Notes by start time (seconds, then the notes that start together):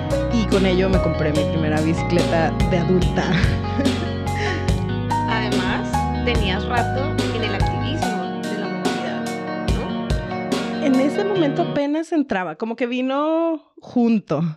Already playing: C#3 D#3 F#3 B3 D#4 F#4 D#5
0.10 B1 C#4 C#5, closed hi-hat
0.15 B4
0.20 D#5
0.31 F#4
0.52 B3, snare, closed hi-hat, tambourine
0.73 C#4
0.93 E1 F#4 D#5, kick, closed hi-hat
1.14 C#4
1.35 F#1 A#2 C#3 F#3 G#3 F#4 C#5, closed hi-hat
1.56 A#3
1.77 C#4, closed hi-hat
1.98 A#1 G#4
2.18 A#3 C#5, snare, closed hi-hat, tambourine
2.39 C#4
2.60 C#2 G#4, kick, closed hi-hat
2.81 C#4
3.02 F#3, kick, closed hi-hat
3.23 A#3
3.43 F#1 C#4, kick, closed hi-hat
3.64 G#4
3.85 A#3, snare, closed hi-hat, tambourine
4.06 C#4
4.26 F#1 G#4, closed hi-hat
4.46 C#4 F#4
4.68 G#1 D#3 F#3 G#3 B3, kick, closed hi-hat
4.89 B3
5.10 D#4 A#5, closed hi-hat
5.31 B1 F#4
5.52 B3, snare, closed hi-hat, tambourine
5.73 D#4
5.93 D#2 F#4 G#5, closed hi-hat
6.15 D#4
6.35 F#3, kick, closed hi-hat
6.56 B3
6.77 G#1 D#4 F#5, closed hi-hat
6.98 F#4
7.18 B3, snare, closed hi-hat, tambourine
7.39 D#4 G#4
7.48 C#5
7.60 G#1 F#4 G#5, kick, closed hi-hat
7.81 D#4
8.01 A#2 D#3 F#3 A#3 F#5, closed hi-hat
8.23 A#3
8.43 D#4, closed hi-hat
8.64 F#4
8.85 A#3 F#5, snare, closed hi-hat, tambourine
9.06 D#4
9.26 F#4, closed hi-hat
9.47 D#4
9.68 F#3, kick, closed hi-hat
9.89 A#3
10.10 D#4, kick, closed hi-hat
10.31 F#4
10.52 A#3, snare, closed hi-hat, tambourine
10.73 D#4
10.94 F#4, closed hi-hat
11.15 D#4
11.35 C#3 D#3 B3 D#4
11.56 B3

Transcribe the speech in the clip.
Y con ello me compré mi primera bicicleta de adulta. Además, tenías rato en el activismo de la movilidad, ¿no? En ese momento apenas entraba, como que vino junto.